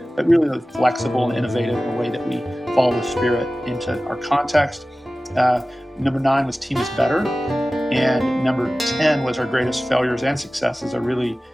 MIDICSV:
0, 0, Header, 1, 2, 480
1, 0, Start_track
1, 0, Tempo, 718563
1, 1150, Time_signature, 4, 2, 24, 8
1, 7570, End_track
2, 0, Start_track
2, 0, Title_t, "Steel-string acoustic guitar"
2, 0, Program_c, 0, 25
2, 0, Note_on_c, 0, 48, 63
2, 0, Note_on_c, 0, 52, 45
2, 0, Note_on_c, 0, 60, 46
2, 0, Note_on_c, 0, 67, 78
2, 160, Note_off_c, 0, 48, 0
2, 189, Note_off_c, 0, 67, 0
2, 199, Note_on_c, 0, 48, 65
2, 500, Note_on_c, 0, 64, 47
2, 641, Note_off_c, 0, 48, 0
2, 666, Note_on_c, 0, 46, 61
2, 980, Note_off_c, 0, 46, 0
2, 987, Note_on_c, 0, 45, 59
2, 1136, Note_off_c, 0, 52, 0
2, 1136, Note_off_c, 0, 60, 0
2, 1148, Note_off_c, 0, 64, 0
2, 1148, Note_on_c, 0, 43, 70
2, 1152, Note_off_c, 0, 45, 0
2, 1157, Note_on_c, 0, 50, 48
2, 1160, Note_on_c, 0, 59, 48
2, 1167, Note_on_c, 0, 65, 46
2, 1170, Note_on_c, 0, 67, 47
2, 1466, Note_off_c, 0, 65, 0
2, 1466, Note_on_c, 0, 62, 106
2, 1468, Note_off_c, 0, 67, 0
2, 1471, Note_on_c, 0, 67, 43
2, 1596, Note_off_c, 0, 43, 0
2, 1641, Note_on_c, 0, 43, 66
2, 1782, Note_off_c, 0, 62, 0
2, 1785, Note_on_c, 0, 65, 74
2, 1941, Note_off_c, 0, 59, 0
2, 1943, Note_off_c, 0, 67, 0
2, 1943, Note_on_c, 0, 59, 50
2, 1945, Note_on_c, 0, 67, 94
2, 2082, Note_off_c, 0, 43, 0
2, 2107, Note_off_c, 0, 67, 0
2, 2110, Note_on_c, 0, 43, 68
2, 2116, Note_on_c, 0, 71, 78
2, 2417, Note_off_c, 0, 65, 0
2, 2425, Note_on_c, 0, 65, 48
2, 2556, Note_off_c, 0, 43, 0
2, 2577, Note_off_c, 0, 65, 0
2, 2583, Note_on_c, 0, 43, 69
2, 2587, Note_on_c, 0, 65, 44
2, 3033, Note_off_c, 0, 43, 0
2, 3047, Note_off_c, 0, 65, 0
2, 3048, Note_on_c, 0, 43, 65
2, 3050, Note_off_c, 0, 59, 0
2, 3379, Note_on_c, 0, 65, 46
2, 3505, Note_off_c, 0, 43, 0
2, 3541, Note_on_c, 0, 43, 64
2, 3992, Note_off_c, 0, 43, 0
2, 4021, Note_on_c, 0, 43, 67
2, 4033, Note_off_c, 0, 71, 0
2, 4472, Note_off_c, 0, 43, 0
2, 4501, Note_on_c, 0, 43, 66
2, 4510, Note_off_c, 0, 65, 0
2, 4510, Note_on_c, 0, 59, 83
2, 4514, Note_on_c, 0, 67, 94
2, 4668, Note_off_c, 0, 59, 0
2, 4668, Note_off_c, 0, 67, 0
2, 4675, Note_on_c, 0, 59, 71
2, 4678, Note_on_c, 0, 67, 85
2, 4813, Note_off_c, 0, 50, 0
2, 4821, Note_on_c, 0, 50, 46
2, 4833, Note_off_c, 0, 59, 0
2, 4833, Note_off_c, 0, 67, 0
2, 4842, Note_on_c, 0, 59, 70
2, 4846, Note_on_c, 0, 67, 85
2, 4952, Note_off_c, 0, 43, 0
2, 4989, Note_off_c, 0, 50, 0
2, 4994, Note_on_c, 0, 48, 64
2, 4996, Note_off_c, 0, 59, 0
2, 4998, Note_off_c, 0, 67, 0
2, 5003, Note_on_c, 0, 58, 70
2, 5011, Note_on_c, 0, 62, 79
2, 5148, Note_off_c, 0, 62, 0
2, 5149, Note_off_c, 0, 58, 0
2, 5156, Note_on_c, 0, 58, 73
2, 5158, Note_on_c, 0, 62, 88
2, 5307, Note_on_c, 0, 52, 43
2, 5310, Note_off_c, 0, 58, 0
2, 5312, Note_off_c, 0, 62, 0
2, 5316, Note_on_c, 0, 58, 77
2, 5321, Note_on_c, 0, 62, 100
2, 5439, Note_off_c, 0, 48, 0
2, 5472, Note_on_c, 0, 48, 64
2, 5474, Note_off_c, 0, 58, 0
2, 5475, Note_off_c, 0, 62, 0
2, 5481, Note_on_c, 0, 60, 93
2, 5780, Note_on_c, 0, 55, 44
2, 5877, Note_off_c, 0, 55, 0
2, 5877, Note_on_c, 0, 58, 34
2, 5918, Note_off_c, 0, 48, 0
2, 5951, Note_on_c, 0, 48, 65
2, 6276, Note_on_c, 0, 64, 47
2, 6397, Note_off_c, 0, 48, 0
2, 6432, Note_off_c, 0, 60, 0
2, 6435, Note_on_c, 0, 48, 70
2, 6440, Note_on_c, 0, 60, 45
2, 6740, Note_off_c, 0, 58, 0
2, 6748, Note_on_c, 0, 58, 44
2, 6879, Note_off_c, 0, 48, 0
2, 6892, Note_off_c, 0, 52, 0
2, 6893, Note_off_c, 0, 58, 0
2, 6895, Note_off_c, 0, 60, 0
2, 6904, Note_on_c, 0, 49, 67
2, 7225, Note_on_c, 0, 61, 48
2, 7353, Note_off_c, 0, 49, 0
2, 7376, Note_on_c, 0, 49, 64
2, 7570, Note_off_c, 0, 49, 0
2, 7570, Note_off_c, 0, 61, 0
2, 7570, Note_off_c, 0, 64, 0
2, 7570, End_track
0, 0, End_of_file